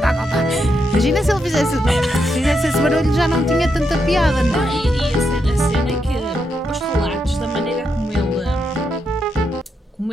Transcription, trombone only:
X:1
M:4/4
L:1/16
Q:1/4=200
K:Am
V:1 name="Trombone"
z4 E3 ^G G4- G z3 | z16 | z4 E2 ^G2 G4- G z3 | z16 |
z8 z2 D2 D2 B,2 | C2 E2 B,2 C2 D2 E4 D2 | D12 z4 | C4 D2 E2 A2 ^G2 A2 C2 |]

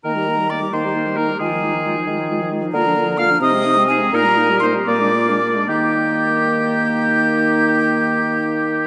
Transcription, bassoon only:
X:1
M:6/8
L:1/8
Q:3/8=83
K:Eb
V:1 name="Bassoon" clef=bass
E,3 E,3 | E,3 E,3 | D,3 C,3 | B,,3 B,,3 |
E,6- | E,6 |]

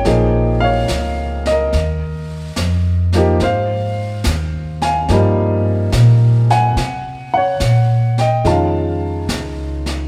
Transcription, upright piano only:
X:1
M:4/4
L:1/8
Q:"Swing" 1/4=71
K:Ab
V:1 name="Upright piano"
[dg] [df]2 [Be]4 z | [cf]3 [fa]4 [_ga]- | [_ga] [dg]2 [e=g] [f=a]3 z |]
V:2 name="Upright piano"
[F,B,EA] z6 [F,B,EG] | z4 [F,G,B,E]3 z | z4 [E,^G,^CF]3 z |]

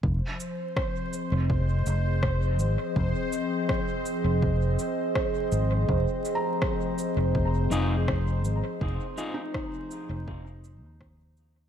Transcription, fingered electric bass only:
X:1
M:4/4
L:1/16
Q:1/4=82
K:Fm
V:1 name="Fingered electric bass" clef=bass
F,,, z6 F,,,3 F,,,4 A,,, z | F,,, z6 F,,,3 z4 A,,,2 | F,,, z6 F,,,3 F,,,4 A,,, z | F,,, z6 F,,,4 E,,4- E,, |]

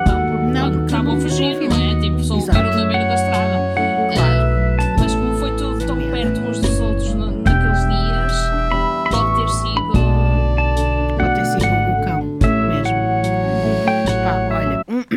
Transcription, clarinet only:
X:1
M:3/4
L:1/8
Q:1/4=73
K:Bm
V:1 name="Clarinet"
A2 B c ^d z | c4 B2 | A2 B2 c z | e6 |
d4- d z | c6 |]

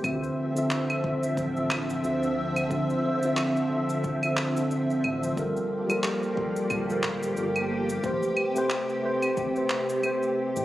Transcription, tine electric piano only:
X:1
M:4/4
L:1/16
Q:"Swing 16ths" 1/4=90
K:Dm
V:1 name="Tine electric piano"
[D,CFe]3 [D,CFe]3 [D,CFe]3 [D,CFe]3 [D,CFe]4 | [D,CFe]3 [D,CFe]3 [D,CFe]3 [D,CFe]3 [D,CFe]4 | [G,FAB]3 [G,FAB]3 [G,FAB]3 [G,FAB]3 [G,FAB]4 | [A,G=Bc]3 [A,GBc]3 [A,GBc]3 [A,GBc]3 [A,GBc]4 |]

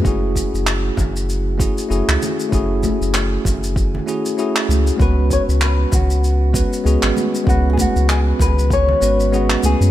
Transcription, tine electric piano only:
X:1
M:4/4
L:1/8
Q:"Swing 16ths" 1/4=97
K:F#m
V:1 name="Tine electric piano"
[A,CEFG]4- [A,CEFG] [A,CEFG] [A,CEFG]2 | [A,CEFG]4- [A,CEFG] [A,CEFG] [A,CEFG]2 | [G,B,CFB]4- [G,B,CFB] [G,B,CFB] [G,B,CFG]2 | [G,B,CFB]4- [G,B,CFB] [G,B,CFB] [G,B,CFG]2 |]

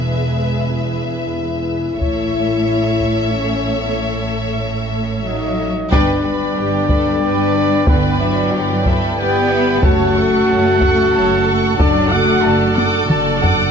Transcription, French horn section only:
X:1
M:3/4
L:1/16
Q:1/4=92
K:Alyd
V:1 name="French horn section"
G,4 E8 | E8 C3 B, | A,8 D4 | [K:Glyd] D12 |
B,2 D4 z2 G4 | F12 | D2 F4 z6 |]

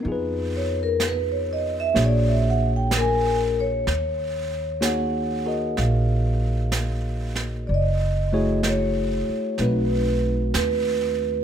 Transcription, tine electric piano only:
X:1
M:4/4
L:1/8
Q:"Swing" 1/4=63
K:Ebm
V:1 name="Tine electric piano"
[CEFAc]4 [B,=D^FA^c]4 | z2 [B,EGAd] [GABe]4- [GABe] | z [=A,_FG_Ad]3 [=A,=C^D^F=B]4 |]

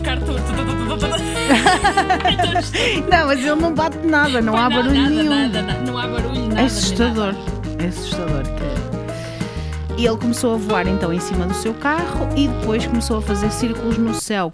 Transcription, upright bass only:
X:1
M:4/4
L:1/8
Q:1/4=186
K:G#m
V:1 name="Upright bass" clef=bass
C,,3 G,,,3 A,,,2- | A,,,3 D,,3 G,,,2- | G,,,3 D,,3 ^E,,2- | ^E,,3 A,,,3 D,,2- |
D,,3 A,,,3 A,,,2- | A,,,3 D,,3 G,,,2- | G,,,3 ^E,,,3 A,,,2- | A,,,3 D,,3 G,,,2- |
G,,,3 D,,3 D,,2- | D,,3 G,,,3 C,,2- | C,,3 G,,,3 A,,,2 |]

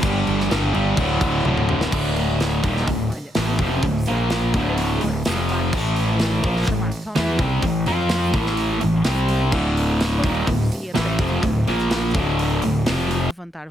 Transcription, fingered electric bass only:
X:1
M:4/4
L:1/8
Q:1/4=126
K:Dm
V:1 name="Fingered electric bass" clef=bass
G,,, G,,, G,,, G,,, D,,, D,,, D,,,2 | D,,,3 _E,,, D,,, z A,,, F,,, | D,,, B,,,2 D,,,2 D,,, F,,,2 | A,,,3 B,,, A,,, z E,, C,, |
A,,, F,,2 A,,,2 A,,, C,,2 | D,,,3 _E,,, D,,, z A,,, F,,, | D,,, B,,,2 D,,,2 D,,, F,,,2 |]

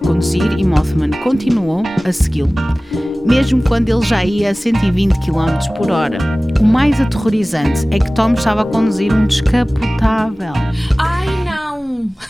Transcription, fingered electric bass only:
X:1
M:4/4
L:1/16
Q:"Swing 16ths" 1/4=83
K:Cm
V:1 name="Fingered electric bass" clef=bass
E,,3 D,, D,,2 z6 E,,3 z | z2 C,,2 B,,, C,, B,,, z3 B,,,2 C,,3 z | z2 E,,2 B,,, C,, B,,, z3 D,,2 C,,3 z | z2 C,,2 B,,, C,, B,,, z3 B,,,2 C,,3 z |]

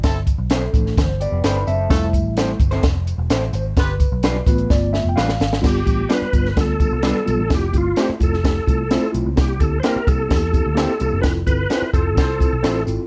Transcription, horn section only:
X:1
M:4/4
L:1/16
Q:1/4=128
K:Gmix
V:1 name="Horn section"
[CEA]2 z12 z2 | [A,FA]2 z12 z2 | [FGB]2 z12 z2 | z16 |
z16 | z16 | z6 [FAc] z [FAc]3 z4 z |]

